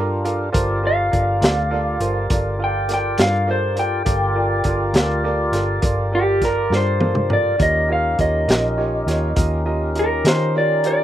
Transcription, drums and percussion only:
0.25 closed hi-hat soft
0.54 kick medium
0.54 closed hi-hat medium
1.13 kick medium
1.13 closed hi-hat medium
1.42 snare medium
1.42 closed hi-hat medium
2.00 closed hi-hat medium
2.30 kick loud
2.30 closed hi-hat medium
2.89 snare soft
2.89 closed hi-hat soft
3.18 snare medium
3.18 closed hi-hat medium
3.77 closed hi-hat soft
4.06 kick medium
4.06 closed hi-hat medium
4.64 kick medium
4.64 closed hi-hat medium
4.94 snare medium
4.94 closed hi-hat medium
5.53 snare soft
5.53 closed hi-hat medium
5.82 kick medium
5.82 closed hi-hat medium
6.42 kick medium
6.42 snare soft
6.42 closed hi-hat soft
6.73 snare medium
7.01 high tom medium
7.15 mid tom medium
7.30 mid tom medium
7.60 kick medium
7.60 closed hi-hat medium
8.19 kick medium
8.19 closed hi-hat soft
8.49 snare medium
8.49 closed hi-hat medium
9.08 snare soft
9.08 closed hi-hat medium
9.36 kick loud
9.36 closed hi-hat medium
9.95 closed hi-hat soft
10.25 snare medium
10.25 closed hi-hat medium
10.84 closed hi-hat medium

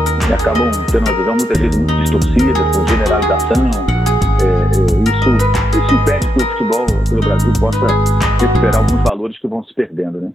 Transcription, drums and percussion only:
0.06 cabasa medium
0.22 kick loud
0.22 clap medium
0.22 closed hi-hat medium
0.22 cabasa medium
0.39 closed hi-hat soft
0.39 cabasa soft
0.73 cabasa medium
0.88 kick loud
0.88 closed hi-hat medium
0.88 cabasa medium
1.06 closed hi-hat soft
1.06 cabasa soft
1.39 closed hi-hat soft
1.39 cabasa medium
1.55 kick loud
1.55 closed hi-hat medium
1.55 cabasa medium
1.72 closed hi-hat soft
1.72 cabasa soft
2.06 cabasa medium
2.21 kick loud
2.21 closed hi-hat medium
2.21 cabasa medium
2.39 closed hi-hat soft
2.39 cabasa soft
2.73 cabasa medium
2.88 kick loud
2.88 clap medium
2.88 closed hi-hat medium
2.88 cabasa medium
3.06 closed hi-hat soft
3.06 cabasa soft
3.40 cabasa medium
3.55 kick loud
3.55 closed hi-hat medium
3.55 cabasa medium
3.73 closed hi-hat soft
3.73 cabasa soft
4.06 closed hi-hat soft
4.06 cabasa medium
4.21 kick medium
4.21 closed hi-hat medium
4.21 cabasa medium
4.39 closed hi-hat soft
4.39 cabasa soft
4.73 cabasa medium
4.88 kick loud
4.88 closed hi-hat medium
4.88 cabasa medium
5.06 closed hi-hat soft
5.06 cabasa soft
5.40 cabasa medium
5.55 kick loud
5.55 clap medium
5.55 closed hi-hat medium
5.55 cabasa medium
5.73 closed hi-hat soft
5.73 cabasa soft
6.07 cabasa medium
6.22 kick medium
6.22 closed hi-hat medium
6.22 cabasa medium
6.39 closed hi-hat soft
6.39 cabasa soft
6.73 closed hi-hat soft
6.73 cabasa medium
6.88 kick loud
6.88 closed hi-hat medium
6.88 cabasa medium
7.06 closed hi-hat soft
7.06 cabasa soft
7.40 cabasa medium
7.55 kick loud
7.55 closed hi-hat medium
7.55 cabasa medium
7.73 closed hi-hat soft
7.73 cabasa soft
8.06 closed hi-hat soft
8.06 cabasa medium
8.21 kick loud
8.21 clap medium
8.21 closed hi-hat medium
8.21 cabasa medium
8.39 closed hi-hat soft
8.39 cabasa soft
8.73 closed hi-hat soft
8.73 cabasa medium
8.88 kick loud
8.88 closed hi-hat medium
8.88 cabasa medium
9.06 closed hi-hat soft

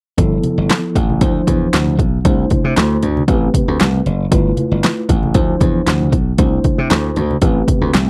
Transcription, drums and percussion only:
0.18 kick loud
0.18 closed hi-hat medium
0.18 muted conga soft
0.18 low conga medium
0.43 closed hi-hat medium
0.43 muted conga soft
0.43 high conga medium
0.70 snare loud
0.70 clap medium
0.70 closed hi-hat medium
0.70 muted conga soft
0.96 kick medium
0.96 closed hi-hat medium
0.96 muted conga soft
0.96 low conga medium
1.10 high conga medium
1.21 kick loud
1.21 closed hi-hat medium
1.21 low conga medium
1.47 kick medium
1.47 closed hi-hat medium
1.47 muted conga soft
1.47 high conga medium
1.73 snare loud
1.73 clap medium
1.73 closed hi-hat medium
1.73 muted conga soft
1.86 high conga soft
1.99 kick medium
1.99 closed hi-hat medium
1.99 muted conga soft
2.25 kick loud
2.25 closed hi-hat medium
2.25 low conga medium
2.50 kick medium
2.50 closed hi-hat medium
2.50 muted conga soft
2.50 high conga medium
2.77 snare loud
2.77 clap medium
2.77 closed hi-hat medium
3.03 closed hi-hat medium
3.03 low conga medium
3.17 high conga medium
3.28 kick loud
3.28 closed hi-hat medium
3.28 muted conga soft
3.28 low conga medium
3.54 kick medium
3.54 closed hi-hat medium
3.54 muted conga soft
3.54 high conga medium
3.80 snare loud
3.80 clap medium
3.80 closed hi-hat medium
3.93 high conga soft
4.06 closed hi-hat medium
4.06 muted conga soft
4.32 kick loud
4.32 closed hi-hat loud
4.32 muted conga soft
4.32 low conga medium
4.57 closed hi-hat medium
4.57 muted conga soft
4.57 high conga medium
4.83 snare loud
4.83 clap medium
4.83 closed hi-hat medium
4.83 muted conga soft
5.09 kick medium
5.09 closed hi-hat medium
5.09 muted conga soft
5.09 low conga medium
5.23 high conga medium
5.34 kick loud
5.34 closed hi-hat medium
5.34 muted conga soft
5.34 low conga medium
5.60 kick medium
5.60 closed hi-hat medium
5.60 muted conga soft
5.60 high conga medium
5.87 snare medium
5.87 clap medium
5.87 closed hi-hat medium
5.87 muted conga soft
6.00 high conga medium
6.12 kick medium
6.12 closed hi-hat medium
6.38 kick loud
6.38 closed hi-hat loud
6.38 low conga medium
6.64 kick medium
6.64 closed hi-hat medium
6.64 high conga medium
6.90 snare loud
6.90 clap medium
6.90 closed hi-hat medium
6.90 muted conga soft
7.16 closed hi-hat medium
7.16 muted conga soft
7.16 low conga medium
7.31 high conga medium
7.42 kick loud
7.42 closed hi-hat medium
7.42 muted conga soft
7.42 low conga medium
7.68 kick medium
7.68 closed hi-hat medium
7.68 high conga medium
7.94 snare loud
7.94 clap medium
7.94 closed hi-hat medium
7.94 muted conga soft

